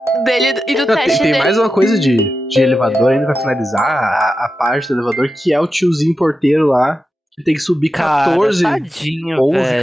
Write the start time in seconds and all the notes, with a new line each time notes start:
Already playing: C4 G5
0.07 E5
0.40 G4
0.74 A4
1.09 E5
1.45 G4
1.82 C4
2.19 G4
2.56 C5
2.95 E5
3.35 G5
3.78 C6
4.21 E6
4.66 G6
5.12 C7